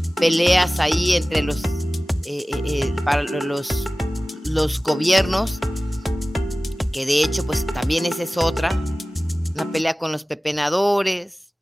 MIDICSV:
0, 0, Header, 1, 4, 480
1, 0, Start_track
1, 0, Key_signature, 1, "minor"
1, 0, Tempo, 588235
1, 1343, Time_signature, 4, 2, 24, 8
1, 8003, End_track
2, 0, Start_track
2, 0, Title_t, "Marimba"
2, 0, Program_c, 0, 12
2, 0, Note_on_c, 0, 54, 96
2, 0, Note_on_c, 0, 57, 86
2, 0, Note_on_c, 0, 62, 88
2, 0, Note_on_c, 0, 66, 104
2, 87, Note_off_c, 0, 54, 0
2, 88, Note_off_c, 0, 57, 0
2, 89, Note_off_c, 0, 62, 0
2, 90, Note_off_c, 0, 66, 0
2, 139, Note_on_c, 0, 54, 77
2, 139, Note_on_c, 0, 57, 70
2, 142, Note_on_c, 0, 62, 69
2, 143, Note_on_c, 0, 66, 83
2, 363, Note_off_c, 0, 54, 0
2, 363, Note_off_c, 0, 57, 0
2, 364, Note_off_c, 0, 62, 0
2, 365, Note_off_c, 0, 66, 0
2, 377, Note_on_c, 0, 54, 94
2, 380, Note_on_c, 0, 57, 83
2, 381, Note_on_c, 0, 62, 88
2, 383, Note_on_c, 0, 66, 100
2, 496, Note_off_c, 0, 54, 0
2, 498, Note_off_c, 0, 57, 0
2, 498, Note_off_c, 0, 62, 0
2, 499, Note_off_c, 0, 66, 0
2, 745, Note_on_c, 0, 54, 75
2, 747, Note_on_c, 0, 57, 71
2, 748, Note_on_c, 0, 62, 70
2, 750, Note_on_c, 0, 66, 86
2, 851, Note_off_c, 0, 54, 0
2, 852, Note_off_c, 0, 57, 0
2, 852, Note_off_c, 0, 62, 0
2, 853, Note_off_c, 0, 66, 0
2, 1098, Note_on_c, 0, 54, 78
2, 1100, Note_on_c, 0, 57, 71
2, 1102, Note_on_c, 0, 62, 73
2, 1103, Note_on_c, 0, 66, 88
2, 1217, Note_off_c, 0, 54, 0
2, 1218, Note_off_c, 0, 57, 0
2, 1219, Note_off_c, 0, 62, 0
2, 1219, Note_off_c, 0, 66, 0
2, 1339, Note_on_c, 0, 55, 94
2, 1341, Note_on_c, 0, 59, 87
2, 1342, Note_on_c, 0, 64, 86
2, 1344, Note_on_c, 0, 67, 108
2, 2007, Note_off_c, 0, 55, 0
2, 2008, Note_off_c, 0, 59, 0
2, 2009, Note_off_c, 0, 64, 0
2, 2009, Note_off_c, 0, 67, 0
2, 2059, Note_on_c, 0, 55, 74
2, 2061, Note_on_c, 0, 59, 70
2, 2063, Note_on_c, 0, 64, 69
2, 2065, Note_on_c, 0, 67, 84
2, 2283, Note_off_c, 0, 55, 0
2, 2284, Note_off_c, 0, 59, 0
2, 2285, Note_off_c, 0, 64, 0
2, 2286, Note_off_c, 0, 67, 0
2, 2298, Note_on_c, 0, 55, 93
2, 2300, Note_on_c, 0, 59, 88
2, 2303, Note_on_c, 0, 64, 84
2, 2304, Note_on_c, 0, 67, 100
2, 2417, Note_off_c, 0, 55, 0
2, 2418, Note_off_c, 0, 59, 0
2, 2419, Note_off_c, 0, 64, 0
2, 2420, Note_off_c, 0, 67, 0
2, 2668, Note_on_c, 0, 55, 75
2, 2670, Note_on_c, 0, 59, 67
2, 2671, Note_on_c, 0, 64, 66
2, 2673, Note_on_c, 0, 67, 83
2, 2772, Note_off_c, 0, 55, 0
2, 2773, Note_off_c, 0, 59, 0
2, 2774, Note_off_c, 0, 64, 0
2, 2775, Note_off_c, 0, 67, 0
2, 3019, Note_on_c, 0, 55, 81
2, 3020, Note_on_c, 0, 59, 72
2, 3022, Note_on_c, 0, 64, 73
2, 3024, Note_on_c, 0, 67, 88
2, 3137, Note_off_c, 0, 55, 0
2, 3138, Note_off_c, 0, 59, 0
2, 3139, Note_off_c, 0, 64, 0
2, 3140, Note_off_c, 0, 67, 0
2, 3260, Note_on_c, 0, 57, 97
2, 3262, Note_on_c, 0, 60, 87
2, 3263, Note_on_c, 0, 64, 85
2, 3265, Note_on_c, 0, 69, 106
2, 3927, Note_off_c, 0, 57, 0
2, 3928, Note_off_c, 0, 60, 0
2, 3929, Note_off_c, 0, 64, 0
2, 3930, Note_off_c, 0, 69, 0
2, 3980, Note_on_c, 0, 57, 75
2, 3981, Note_on_c, 0, 60, 68
2, 3983, Note_on_c, 0, 64, 67
2, 3984, Note_on_c, 0, 69, 87
2, 4204, Note_off_c, 0, 57, 0
2, 4204, Note_off_c, 0, 60, 0
2, 4205, Note_off_c, 0, 64, 0
2, 4206, Note_off_c, 0, 69, 0
2, 4221, Note_on_c, 0, 57, 94
2, 4222, Note_on_c, 0, 60, 84
2, 4224, Note_on_c, 0, 64, 85
2, 4226, Note_on_c, 0, 69, 104
2, 4338, Note_off_c, 0, 57, 0
2, 4339, Note_off_c, 0, 60, 0
2, 4340, Note_off_c, 0, 64, 0
2, 4341, Note_off_c, 0, 69, 0
2, 4588, Note_on_c, 0, 57, 75
2, 4589, Note_on_c, 0, 60, 69
2, 4591, Note_on_c, 0, 64, 70
2, 4593, Note_on_c, 0, 69, 84
2, 4692, Note_off_c, 0, 57, 0
2, 4693, Note_off_c, 0, 60, 0
2, 4694, Note_off_c, 0, 64, 0
2, 4695, Note_off_c, 0, 69, 0
2, 4942, Note_on_c, 0, 57, 78
2, 4943, Note_on_c, 0, 60, 75
2, 4945, Note_on_c, 0, 64, 74
2, 4947, Note_on_c, 0, 69, 87
2, 5059, Note_off_c, 0, 57, 0
2, 5059, Note_off_c, 0, 60, 0
2, 5060, Note_off_c, 0, 64, 0
2, 5061, Note_off_c, 0, 69, 0
2, 5182, Note_on_c, 0, 55, 93
2, 5183, Note_on_c, 0, 59, 88
2, 5185, Note_on_c, 0, 64, 85
2, 5187, Note_on_c, 0, 67, 109
2, 5848, Note_off_c, 0, 55, 0
2, 5849, Note_off_c, 0, 59, 0
2, 5850, Note_off_c, 0, 64, 0
2, 5851, Note_off_c, 0, 67, 0
2, 5902, Note_on_c, 0, 55, 79
2, 5904, Note_on_c, 0, 59, 73
2, 5905, Note_on_c, 0, 64, 68
2, 5907, Note_on_c, 0, 67, 86
2, 6125, Note_off_c, 0, 55, 0
2, 6125, Note_off_c, 0, 59, 0
2, 6126, Note_off_c, 0, 64, 0
2, 6127, Note_off_c, 0, 67, 0
2, 6143, Note_on_c, 0, 55, 93
2, 6145, Note_on_c, 0, 59, 88
2, 6145, Note_on_c, 0, 64, 85
2, 6148, Note_on_c, 0, 67, 106
2, 6259, Note_off_c, 0, 55, 0
2, 6260, Note_off_c, 0, 59, 0
2, 6261, Note_off_c, 0, 64, 0
2, 6262, Note_off_c, 0, 67, 0
2, 6509, Note_on_c, 0, 55, 80
2, 6511, Note_on_c, 0, 59, 70
2, 6513, Note_on_c, 0, 64, 70
2, 6515, Note_on_c, 0, 67, 83
2, 6613, Note_off_c, 0, 55, 0
2, 6614, Note_off_c, 0, 59, 0
2, 6615, Note_off_c, 0, 64, 0
2, 6616, Note_off_c, 0, 67, 0
2, 6862, Note_on_c, 0, 55, 82
2, 6864, Note_on_c, 0, 59, 76
2, 6865, Note_on_c, 0, 64, 75
2, 6866, Note_on_c, 0, 67, 86
2, 6979, Note_off_c, 0, 55, 0
2, 6980, Note_off_c, 0, 59, 0
2, 6980, Note_off_c, 0, 64, 0
2, 6981, Note_off_c, 0, 67, 0
2, 7102, Note_on_c, 0, 54, 96
2, 7104, Note_on_c, 0, 57, 88
2, 7106, Note_on_c, 0, 62, 87
2, 7108, Note_on_c, 0, 66, 106
2, 7768, Note_off_c, 0, 54, 0
2, 7769, Note_off_c, 0, 57, 0
2, 7770, Note_off_c, 0, 62, 0
2, 7771, Note_off_c, 0, 66, 0
2, 7821, Note_on_c, 0, 54, 74
2, 7822, Note_on_c, 0, 57, 68
2, 7825, Note_on_c, 0, 62, 70
2, 7825, Note_on_c, 0, 66, 82
2, 8003, Note_off_c, 0, 54, 0
2, 8003, Note_off_c, 0, 57, 0
2, 8003, Note_off_c, 0, 62, 0
2, 8003, Note_off_c, 0, 66, 0
2, 8003, End_track
3, 0, Start_track
3, 0, Title_t, "Sub bass"
3, 0, Program_c, 1, 38
3, 0, Note_on_c, 1, 40, 100
3, 84, Note_off_c, 1, 40, 0
3, 379, Note_on_c, 1, 38, 89
3, 686, Note_off_c, 1, 38, 0
3, 748, Note_on_c, 1, 38, 96
3, 1042, Note_off_c, 1, 38, 0
3, 1099, Note_on_c, 1, 33, 91
3, 1300, Note_off_c, 1, 33, 0
3, 1342, Note_on_c, 1, 40, 108
3, 1648, Note_off_c, 1, 40, 0
3, 1709, Note_on_c, 1, 40, 88
3, 1803, Note_off_c, 1, 40, 0
3, 2063, Note_on_c, 1, 35, 95
3, 2300, Note_on_c, 1, 40, 101
3, 2312, Note_off_c, 1, 35, 0
3, 2501, Note_off_c, 1, 40, 0
3, 3020, Note_on_c, 1, 31, 89
3, 3221, Note_off_c, 1, 31, 0
3, 3263, Note_on_c, 1, 33, 108
3, 3462, Note_off_c, 1, 33, 0
3, 3629, Note_on_c, 1, 35, 96
3, 3923, Note_off_c, 1, 35, 0
3, 4220, Note_on_c, 1, 33, 101
3, 4527, Note_off_c, 1, 33, 0
3, 4589, Note_on_c, 1, 33, 99
3, 4883, Note_off_c, 1, 33, 0
3, 4941, Note_on_c, 1, 30, 91
3, 5141, Note_off_c, 1, 30, 0
3, 5184, Note_on_c, 1, 28, 105
3, 5489, Note_off_c, 1, 28, 0
3, 5551, Note_on_c, 1, 28, 87
3, 5644, Note_off_c, 1, 28, 0
3, 5903, Note_on_c, 1, 35, 88
3, 6103, Note_off_c, 1, 35, 0
3, 6141, Note_on_c, 1, 28, 101
3, 6341, Note_off_c, 1, 28, 0
3, 6861, Note_on_c, 1, 36, 87
3, 7061, Note_off_c, 1, 36, 0
3, 7103, Note_on_c, 1, 38, 104
3, 7302, Note_off_c, 1, 38, 0
3, 7469, Note_on_c, 1, 40, 101
3, 7763, Note_off_c, 1, 40, 0
3, 8003, End_track
4, 0, Start_track
4, 0, Title_t, "Drums"
4, 31, Note_on_c, 9, 82, 53
4, 113, Note_off_c, 9, 82, 0
4, 141, Note_on_c, 9, 37, 85
4, 141, Note_on_c, 9, 42, 65
4, 141, Note_on_c, 9, 82, 46
4, 223, Note_off_c, 9, 37, 0
4, 223, Note_off_c, 9, 42, 0
4, 223, Note_off_c, 9, 82, 0
4, 268, Note_on_c, 9, 82, 83
4, 350, Note_off_c, 9, 82, 0
4, 379, Note_on_c, 9, 36, 94
4, 381, Note_on_c, 9, 82, 79
4, 461, Note_off_c, 9, 36, 0
4, 463, Note_off_c, 9, 82, 0
4, 508, Note_on_c, 9, 37, 94
4, 508, Note_on_c, 9, 82, 50
4, 590, Note_off_c, 9, 37, 0
4, 590, Note_off_c, 9, 82, 0
4, 621, Note_on_c, 9, 42, 74
4, 621, Note_on_c, 9, 82, 55
4, 703, Note_off_c, 9, 42, 0
4, 703, Note_off_c, 9, 82, 0
4, 748, Note_on_c, 9, 36, 94
4, 748, Note_on_c, 9, 37, 92
4, 749, Note_on_c, 9, 82, 75
4, 830, Note_off_c, 9, 36, 0
4, 830, Note_off_c, 9, 37, 0
4, 831, Note_off_c, 9, 82, 0
4, 859, Note_on_c, 9, 82, 71
4, 941, Note_off_c, 9, 82, 0
4, 990, Note_on_c, 9, 82, 55
4, 1072, Note_off_c, 9, 82, 0
4, 1099, Note_on_c, 9, 36, 93
4, 1101, Note_on_c, 9, 42, 62
4, 1101, Note_on_c, 9, 82, 46
4, 1181, Note_off_c, 9, 36, 0
4, 1183, Note_off_c, 9, 42, 0
4, 1183, Note_off_c, 9, 82, 0
4, 1230, Note_on_c, 9, 82, 76
4, 1311, Note_off_c, 9, 82, 0
4, 1342, Note_on_c, 9, 36, 114
4, 1342, Note_on_c, 9, 82, 64
4, 1423, Note_off_c, 9, 36, 0
4, 1423, Note_off_c, 9, 82, 0
4, 1468, Note_on_c, 9, 82, 50
4, 1550, Note_off_c, 9, 82, 0
4, 1582, Note_on_c, 9, 42, 73
4, 1582, Note_on_c, 9, 82, 51
4, 1664, Note_off_c, 9, 42, 0
4, 1664, Note_off_c, 9, 82, 0
4, 1709, Note_on_c, 9, 36, 95
4, 1709, Note_on_c, 9, 82, 82
4, 1790, Note_off_c, 9, 82, 0
4, 1791, Note_off_c, 9, 36, 0
4, 1822, Note_on_c, 9, 82, 74
4, 1903, Note_off_c, 9, 82, 0
4, 1952, Note_on_c, 9, 82, 55
4, 2033, Note_off_c, 9, 82, 0
4, 2062, Note_on_c, 9, 37, 85
4, 2062, Note_on_c, 9, 42, 66
4, 2062, Note_on_c, 9, 82, 46
4, 2144, Note_off_c, 9, 37, 0
4, 2144, Note_off_c, 9, 42, 0
4, 2144, Note_off_c, 9, 82, 0
4, 2189, Note_on_c, 9, 82, 81
4, 2271, Note_off_c, 9, 82, 0
4, 2300, Note_on_c, 9, 36, 90
4, 2302, Note_on_c, 9, 82, 79
4, 2382, Note_off_c, 9, 36, 0
4, 2384, Note_off_c, 9, 82, 0
4, 2429, Note_on_c, 9, 37, 96
4, 2429, Note_on_c, 9, 82, 51
4, 2511, Note_off_c, 9, 37, 0
4, 2511, Note_off_c, 9, 82, 0
4, 2543, Note_on_c, 9, 36, 98
4, 2543, Note_on_c, 9, 42, 74
4, 2543, Note_on_c, 9, 82, 55
4, 2624, Note_off_c, 9, 42, 0
4, 2624, Note_off_c, 9, 82, 0
4, 2625, Note_off_c, 9, 36, 0
4, 2671, Note_on_c, 9, 82, 76
4, 2753, Note_off_c, 9, 82, 0
4, 2779, Note_on_c, 9, 82, 72
4, 2780, Note_on_c, 9, 37, 87
4, 2861, Note_off_c, 9, 82, 0
4, 2862, Note_off_c, 9, 37, 0
4, 2910, Note_on_c, 9, 82, 53
4, 2992, Note_off_c, 9, 82, 0
4, 3020, Note_on_c, 9, 36, 93
4, 3022, Note_on_c, 9, 42, 65
4, 3022, Note_on_c, 9, 82, 45
4, 3102, Note_off_c, 9, 36, 0
4, 3103, Note_off_c, 9, 42, 0
4, 3103, Note_off_c, 9, 82, 0
4, 3150, Note_on_c, 9, 82, 77
4, 3151, Note_on_c, 9, 37, 94
4, 3231, Note_off_c, 9, 82, 0
4, 3232, Note_off_c, 9, 37, 0
4, 3262, Note_on_c, 9, 82, 67
4, 3263, Note_on_c, 9, 36, 116
4, 3343, Note_off_c, 9, 82, 0
4, 3344, Note_off_c, 9, 36, 0
4, 3388, Note_on_c, 9, 82, 51
4, 3470, Note_off_c, 9, 82, 0
4, 3502, Note_on_c, 9, 42, 74
4, 3502, Note_on_c, 9, 82, 53
4, 3584, Note_off_c, 9, 42, 0
4, 3584, Note_off_c, 9, 82, 0
4, 3631, Note_on_c, 9, 82, 78
4, 3713, Note_off_c, 9, 82, 0
4, 3743, Note_on_c, 9, 82, 76
4, 3825, Note_off_c, 9, 82, 0
4, 3872, Note_on_c, 9, 82, 54
4, 3954, Note_off_c, 9, 82, 0
4, 3982, Note_on_c, 9, 37, 89
4, 3982, Note_on_c, 9, 42, 62
4, 3982, Note_on_c, 9, 82, 47
4, 4064, Note_off_c, 9, 37, 0
4, 4064, Note_off_c, 9, 42, 0
4, 4064, Note_off_c, 9, 82, 0
4, 4110, Note_on_c, 9, 82, 83
4, 4192, Note_off_c, 9, 82, 0
4, 4221, Note_on_c, 9, 36, 89
4, 4223, Note_on_c, 9, 82, 77
4, 4302, Note_off_c, 9, 36, 0
4, 4304, Note_off_c, 9, 82, 0
4, 4350, Note_on_c, 9, 37, 94
4, 4350, Note_on_c, 9, 82, 49
4, 4431, Note_off_c, 9, 37, 0
4, 4432, Note_off_c, 9, 82, 0
4, 4463, Note_on_c, 9, 42, 79
4, 4463, Note_on_c, 9, 82, 55
4, 4545, Note_off_c, 9, 42, 0
4, 4545, Note_off_c, 9, 82, 0
4, 4590, Note_on_c, 9, 36, 94
4, 4590, Note_on_c, 9, 37, 92
4, 4591, Note_on_c, 9, 82, 79
4, 4671, Note_off_c, 9, 36, 0
4, 4672, Note_off_c, 9, 37, 0
4, 4673, Note_off_c, 9, 82, 0
4, 4701, Note_on_c, 9, 82, 74
4, 4783, Note_off_c, 9, 82, 0
4, 4832, Note_on_c, 9, 82, 52
4, 4914, Note_off_c, 9, 82, 0
4, 4941, Note_on_c, 9, 36, 93
4, 4943, Note_on_c, 9, 42, 67
4, 4943, Note_on_c, 9, 82, 46
4, 5023, Note_off_c, 9, 36, 0
4, 5025, Note_off_c, 9, 42, 0
4, 5025, Note_off_c, 9, 82, 0
4, 5071, Note_on_c, 9, 82, 76
4, 5153, Note_off_c, 9, 82, 0
4, 5184, Note_on_c, 9, 36, 114
4, 5184, Note_on_c, 9, 82, 65
4, 5265, Note_off_c, 9, 36, 0
4, 5265, Note_off_c, 9, 82, 0
4, 5309, Note_on_c, 9, 82, 52
4, 5391, Note_off_c, 9, 82, 0
4, 5423, Note_on_c, 9, 42, 76
4, 5423, Note_on_c, 9, 82, 53
4, 5505, Note_off_c, 9, 42, 0
4, 5505, Note_off_c, 9, 82, 0
4, 5551, Note_on_c, 9, 36, 94
4, 5551, Note_on_c, 9, 82, 80
4, 5632, Note_off_c, 9, 36, 0
4, 5633, Note_off_c, 9, 82, 0
4, 5664, Note_on_c, 9, 82, 81
4, 5746, Note_off_c, 9, 82, 0
4, 5794, Note_on_c, 9, 82, 55
4, 5875, Note_off_c, 9, 82, 0
4, 5904, Note_on_c, 9, 37, 87
4, 5904, Note_on_c, 9, 42, 66
4, 5904, Note_on_c, 9, 82, 47
4, 5986, Note_off_c, 9, 37, 0
4, 5986, Note_off_c, 9, 42, 0
4, 5986, Note_off_c, 9, 82, 0
4, 6031, Note_on_c, 9, 82, 79
4, 6113, Note_off_c, 9, 82, 0
4, 6141, Note_on_c, 9, 36, 92
4, 6145, Note_on_c, 9, 82, 81
4, 6223, Note_off_c, 9, 36, 0
4, 6226, Note_off_c, 9, 82, 0
4, 6272, Note_on_c, 9, 37, 100
4, 6272, Note_on_c, 9, 82, 52
4, 6353, Note_off_c, 9, 37, 0
4, 6353, Note_off_c, 9, 82, 0
4, 6384, Note_on_c, 9, 36, 106
4, 6384, Note_on_c, 9, 42, 76
4, 6384, Note_on_c, 9, 82, 55
4, 6466, Note_off_c, 9, 36, 0
4, 6466, Note_off_c, 9, 42, 0
4, 6466, Note_off_c, 9, 82, 0
4, 6513, Note_on_c, 9, 82, 78
4, 6594, Note_off_c, 9, 82, 0
4, 6622, Note_on_c, 9, 82, 72
4, 6623, Note_on_c, 9, 37, 90
4, 6703, Note_off_c, 9, 82, 0
4, 6704, Note_off_c, 9, 37, 0
4, 6752, Note_on_c, 9, 82, 54
4, 6834, Note_off_c, 9, 82, 0
4, 6861, Note_on_c, 9, 36, 92
4, 6863, Note_on_c, 9, 42, 64
4, 6863, Note_on_c, 9, 82, 45
4, 6942, Note_off_c, 9, 36, 0
4, 6944, Note_off_c, 9, 42, 0
4, 6944, Note_off_c, 9, 82, 0
4, 6991, Note_on_c, 9, 82, 77
4, 6992, Note_on_c, 9, 37, 90
4, 7072, Note_off_c, 9, 82, 0
4, 7073, Note_off_c, 9, 37, 0
4, 7102, Note_on_c, 9, 82, 65
4, 7103, Note_on_c, 9, 36, 114
4, 7184, Note_off_c, 9, 36, 0
4, 7184, Note_off_c, 9, 82, 0
4, 7229, Note_on_c, 9, 82, 53
4, 7311, Note_off_c, 9, 82, 0
4, 7344, Note_on_c, 9, 42, 76
4, 7344, Note_on_c, 9, 82, 53
4, 7425, Note_off_c, 9, 42, 0
4, 7425, Note_off_c, 9, 82, 0
4, 7471, Note_on_c, 9, 82, 82
4, 7553, Note_off_c, 9, 82, 0
4, 7584, Note_on_c, 9, 82, 80
4, 7666, Note_off_c, 9, 82, 0
4, 7713, Note_on_c, 9, 82, 55
4, 7794, Note_off_c, 9, 82, 0
4, 7823, Note_on_c, 9, 37, 86
4, 7823, Note_on_c, 9, 42, 67
4, 7823, Note_on_c, 9, 82, 46
4, 7904, Note_off_c, 9, 37, 0
4, 7905, Note_off_c, 9, 42, 0
4, 7905, Note_off_c, 9, 82, 0
4, 7951, Note_on_c, 9, 82, 78
4, 8003, Note_off_c, 9, 82, 0
4, 8003, End_track
0, 0, End_of_file